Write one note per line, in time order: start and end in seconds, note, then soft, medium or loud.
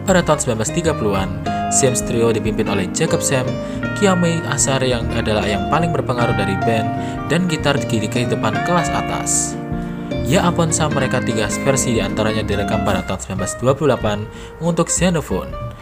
0.00 0.62 D3 medium
0.00 0.62 C4 soft
0.00 0.62 F4 soft
0.00 0.64 D5 medium
0.29 0.63 G#4 soft
0.67 1.42 D#3 medium
0.67 1.46 D#5 medium
1.08 1.43 C#4 soft
1.46 3.80 G#2 medium
1.46 2.64 D#3 medium
1.46 3.80 G#4 medium
1.46 1.86 F5 loud
1.67 2.04 C4 soft
1.86 2.67 A#3 medium
1.86 3.03 G#4 medium
1.86 2.62 D#5 medium
2.06 2.45 C4 medium
2.26 3.43 A#3 soft
2.26 3.44 D#4 medium
2.47 2.84 C4 soft
2.65 3.82 D#3 medium
2.65 4.22 A#3 medium
2.85 3.23 C4 medium
3.05 3.92 G#4 medium
3.05 5.43 A#4 medium
3.05 3.47 C5 medium
3.25 3.62 C4 medium
3.45 3.92 A#3 medium
3.45 4.63 D#4 medium
3.45 3.85 D5 medium
3.63 3.92 C4 medium
3.83 5.39 A#2 medium
3.83 5.00 D#3 medium
3.83 6.17 A#4 medium
3.83 5.38 D#5 medium
4.03 4.42 D#4 medium
4.23 5.01 A#3 medium
4.23 5.40 F4 medium
4.43 4.81 D#4 medium
4.63 5.78 A#3 medium
4.63 6.15 D#4 medium
4.83 5.20 D#4 medium
5.01 6.17 D#3 medium
5.01 6.58 A#3 medium
5.22 5.59 D#4 medium
5.40 5.79 G#2 medium
5.40 6.27 F4 medium
5.40 6.01 F5 medium
5.60 5.97 D#4 medium
5.79 6.19 A#2 medium
5.79 6.27 A#3 medium
5.98 6.27 D#4 medium
5.98 6.21 D#5 medium
6.17 8.13 C3 medium
6.17 7.34 D#3 medium
6.17 8.49 A#4 medium
6.17 6.61 G5 loud
6.38 6.76 C4 medium
6.58 7.36 A#3 medium
6.58 7.74 G4 medium
6.58 7.34 F5 medium
6.78 7.14 C4 medium
6.97 8.11 A#3 medium
6.97 8.49 D#4 medium
7.16 7.54 C4 medium
7.35 8.53 D#3 medium
7.35 8.93 A#3 medium
7.55 7.92 C4 soft
7.75 8.14 A#2 medium
7.75 8.61 G4 medium
7.75 8.13 D5 medium
7.94 8.32 C4 soft
8.13 8.52 C3 medium
8.13 8.61 A#3 medium
8.13 8.51 D#5 medium
8.34 8.61 C4 medium
8.53 10.10 D3 medium
8.53 9.70 F3 medium
8.53 10.48 D5 medium
8.53 10.17 F5 loud
8.72 9.11 D4 medium
8.93 9.72 A#3 medium
8.93 10.11 F4 medium
9.13 9.51 D4 medium
9.33 10.50 A#3 medium
9.33 10.92 D4 medium
9.53 9.91 D4 soft
9.71 10.91 F3 medium
9.71 11.31 A#3 medium
9.92 10.31 D4 medium
10.11 10.51 C3 medium
10.11 11.00 F4 medium
10.11 10.87 D5 medium
10.32 10.69 D4 medium
10.51 10.91 A#2 medium
10.51 10.99 A#3 medium
10.70 10.99 D4 medium
10.90 12.50 G#2 medium
10.90 12.08 D#3 medium
10.90 13.01 C5 medium
10.90 11.28 D#5 medium
11.10 11.49 C4 medium
11.30 12.11 A#3 medium
11.30 12.48 G#4 medium
11.30 12.06 D5 medium
11.51 11.88 C4 soft
11.70 12.86 A#3 medium
11.70 13.01 D#4 medium
11.89 12.27 C4 medium
12.10 13.01 D#3 medium
12.10 13.01 A#3 medium
12.29 12.66 C4 soft
12.49 12.89 G2 medium
12.49 13.01 G#4 medium
12.49 13.01 F5 medium
12.68 13.01 C4 medium
12.88 13.01 G#2 medium
12.88 13.01 A#3 medium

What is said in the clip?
Pada tahun 1930-an, Sims Trio dipimpin oleh Jacob Sam, Kiame Asar yang adalah yang paling berpengaruh dari band, dan gitar di kehidupan kelas atas. Ya Aponsa mereka tiga versi di antaranya direkam pada tahun 1928 untuk Xenophone